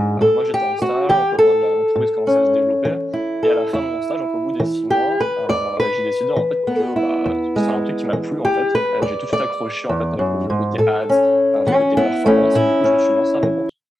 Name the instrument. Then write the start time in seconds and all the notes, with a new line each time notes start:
steel-string acoustic guitar
Already playing: G#2 G#3 D4 G#4
0.21 A2 A4
0.54 G4
0.82 F#4
1.09 E3 G4
1.39 A4
1.96 A2
2.27 C#4
2.85 E3
3.14 E4
3.43 A4
3.73 E2 E4
4.60 E3
4.90 G4
5.20 B4
5.49 E2 D5
5.80 B4
6.36 E3
6.67 B3
6.96 E4
7.26 E2
7.56 G#3
8.13 E3
8.45 G4
8.75 B4
9.02 E2 D5
9.33 D5
9.89 E2
10.19 F#2
10.50 G#2
10.78 A2 A4
11.09 C#4
11.66 E3 C#4 F#4
11.97 B3 E4
12.26 A3 C#4
12.55 A2 E4
12.84 C#4
13.43 E3